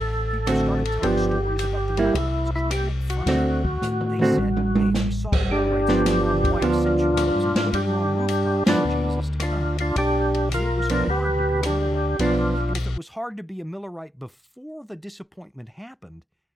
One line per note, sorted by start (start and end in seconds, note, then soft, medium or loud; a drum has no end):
0.00 0.99 A1 medium
0.00 1.07 A4 medium
0.47 0.81 D3 soft
0.47 0.82 A3 medium
0.47 0.82 C4 medium
0.47 0.82 F#4 medium
0.47 cross-stick medium
0.47 hi-hat pedal medium
0.47 ride medium
0.85 ride soft
1.02 2.10 G1 medium
1.02 1.37 F3 medium
1.02 1.37 B3 medium
1.02 1.38 D4 medium
1.02 2.18 G4 medium
1.02 kick soft
1.02 ride medium
1.59 hi-hat pedal soft
1.59 ride medium
1.97 2.13 G3 medium
1.97 2.13 A#3 medium
1.97 2.14 E4 medium
1.97 ride soft
2.15 3.22 C2 medium
2.15 2.51 E4 medium
2.15 kick soft
2.15 ride medium
2.56 2.70 E4 medium
2.71 2.89 G4 medium
2.71 cross-stick medium
2.71 hi-hat pedal medium
2.71 ride medium
3.10 4.90 F#4 medium
3.10 ride soft
3.26 3.78 D2 medium
3.26 3.61 D3 medium
3.26 3.61 A3 medium
3.26 3.61 C4 medium
3.26 3.62 F#4 medium
3.26 kick soft
3.26 snare soft
3.26 ride medium
3.65 kick medium
3.81 4.34 A2 medium
3.81 hi-hat pedal medium
3.81 mid tom soft
4.01 mid tom medium
4.19 4.36 D3 medium
4.19 4.37 A3 medium
4.19 4.37 C4 medium
4.19 4.37 F#4 medium
4.19 mid tom medium
4.37 5.28 A1 medium
4.37 high tom medium
4.57 high tom medium
4.75 high tom medium
4.94 snare medium
4.94 hi-hat pedal medium
5.32 5.48 A1 medium
5.32 kick medium
5.32 crash medium
5.50 6.57 G1 medium
5.50 6.58 D4 medium
5.50 6.65 G4 loud
5.50 kick soft
5.88 6.58 F3 medium
5.88 6.58 B3 medium
5.88 6.59 D4 medium
5.88 snare soft
6.06 snare soft
6.06 hi-hat pedal medium
6.06 ride medium
6.44 kick soft
6.44 ride soft
6.61 7.32 D2 medium
6.61 7.48 F3 medium
6.61 7.48 B3 medium
6.61 7.48 D4 medium
6.61 7.70 D4 medium
6.61 7.77 F4 medium
6.61 kick soft
6.61 ride medium
7.17 cross-stick medium
7.17 hi-hat pedal medium
7.17 ride medium
7.36 7.53 G2 medium
7.55 7.72 G#2 medium
7.55 snare medium
7.55 ride soft
7.73 8.63 G2 medium
7.73 8.64 D4 medium
7.73 8.64 G4 loud
7.73 kick soft
7.73 ride medium
8.29 hi-hat pedal medium
8.29 ride medium
8.66 8.76 G2 soft
8.66 8.83 F3 medium
8.66 8.83 B3 medium
8.66 9.20 B3 medium
8.66 8.83 D4 medium
8.66 9.20 D4 medium
8.66 snare medium
8.66 ride medium
8.84 9.92 D2 medium
9.40 9.77 D4 medium
9.40 9.77 F4 medium
9.40 cross-stick medium
9.40 hi-hat pedal medium
9.40 ride medium
9.78 9.96 D4 medium
9.78 9.96 F4 medium
9.78 ride soft
9.96 11.04 B1 medium
9.96 10.49 D4 medium
9.96 10.49 G4 medium
9.96 kick soft
9.96 ride medium
10.34 ride soft
10.52 11.05 F4 medium
10.52 11.10 A#4 medium
10.52 hi-hat pedal medium
10.52 ride medium
10.89 11.06 F3 medium
10.89 11.06 B3 medium
10.89 11.07 D4 medium
10.89 ride medium
11.07 12.15 D2 medium
11.07 11.61 G4 medium
11.07 11.66 B4 loud
11.07 kick soft
11.63 12.17 D4 medium
11.63 12.22 G4 medium
11.63 cross-stick medium
11.63 hi-hat pedal medium
11.63 ride medium
12.19 12.98 B1 medium
12.19 12.54 F3 medium
12.19 12.54 B3 medium
12.19 12.55 D4 medium
12.19 12.73 D4 medium
12.19 12.73 F4 medium
12.19 kick soft
12.19 ride medium
12.75 hi-hat pedal medium
12.75 ride medium